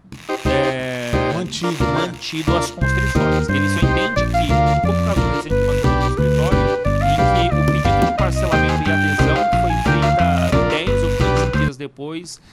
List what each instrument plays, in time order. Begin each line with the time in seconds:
0.12 high conga, long guiro
0.29 transistor combo organ D#4 G4 C5
0.45 transistor combo organ D#4 G4 C5, high conga, short guiro
0.63 short guiro
0.80 high conga, long guiro
1.13 transistor combo organ D#4 G4 C5, high conga, short guiro
1.30 short guiro
1.46 high conga, long guiro
1.63 transistor combo organ D4 F4 A#4
1.80 transistor combo organ D4 F4 A#4, high conga, short guiro
1.97 short guiro
2.14 high conga, long guiro
2.47 transistor combo organ D4 F4 A#4, high conga, short guiro
2.65 short guiro
2.81 fingered electric bass C2, clarinet C5, high conga, long guiro
3.15 fingered electric bass D#2, transistor combo organ D#4 G4 C5, clarinet A#4, high conga, short guiro
3.32 short guiro
3.48 fingered electric bass G2, clarinet C5, high conga, long guiro
3.82 fingered electric bass C2, transistor combo organ D#4 G4 C5, clarinet C5, high conga, short guiro
3.99 short guiro
4.16 fingered electric bass A#1, clarinet D5, high conga, long guiro
4.34 clarinet F5
4.49 fingered electric bass D2, transistor combo organ D4 F4 A#4, clarinet F5, high conga, short guiro
4.66 short guiro
4.83 fingered electric bass F2, clarinet D5, high conga, long guiro
5.16 fingered electric bass A#1, transistor combo organ D4 F4 A#4, high conga, short guiro
5.34 short guiro
5.50 fingered electric bass G1, clarinet B4, high conga, long guiro
5.84 fingered electric bass B1, transistor combo organ D4 G4 B4, clarinet G4, high conga, short guiro
6.01 short guiro
6.17 fingered electric bass D2, clarinet B4, high conga, long guiro
6.50 fingered electric bass G1, transistor combo organ D4 G4 B4, clarinet B4, high conga, short guiro
6.67 short guiro
6.84 fingered electric bass G1, clarinet D5, high conga, long guiro
7.01 clarinet F5
7.18 fingered electric bass B1, transistor combo organ D4 G4 B4, clarinet F5, high conga, short guiro
7.35 short guiro
7.51 fingered electric bass D2, clarinet D5, high conga, long guiro
7.68 high conga
7.85 fingered electric bass G1, transistor combo organ D4 G4 B4, clarinet F5, low conga, short guiro
8.02 low conga, short guiro
8.18 fingered electric bass C2, clarinet D#5, high conga, high timbale, long guiro
8.35 clarinet D#5
8.52 fingered electric bass D#2, transistor combo organ D#4 G4 C5, clarinet G5, high conga, high timbale, short guiro
8.68 clarinet G#5, high timbale, short guiro
8.85 fingered electric bass G2, clarinet G5, high conga, high timbale, long guiro
9.18 fingered electric bass C2, transistor combo organ D#4 G4 C5, high conga, high timbale, low timbale, short guiro
9.36 clarinet F5, high timbale, short guiro
9.52 fingered electric bass A#1, high conga, high timbale, long guiro
9.69 clarinet G#5
9.85 fingered electric bass D2, transistor combo organ D4 F4 A#4, clarinet G5, high conga, high timbale, short guiro
10.02 clarinet F5, high timbale, short guiro
10.19 fingered electric bass F2, high conga, high timbale, long guiro
10.36 clarinet D#5
10.52 fingered electric bass A#1, transistor combo organ D4 F4 A#4, clarinet D5, high conga, high timbale, low timbale, short guiro
10.70 high timbale, short guiro
10.86 fingered electric bass G1, clarinet B4, high conga, high timbale, long guiro
11.20 fingered electric bass B1, transistor combo organ D4 G4 B4, clarinet B4, high conga, high timbale, short guiro
11.37 high timbale, short guiro
11.53 fingered electric bass D2, clarinet C5, high conga, high timbale, long guiro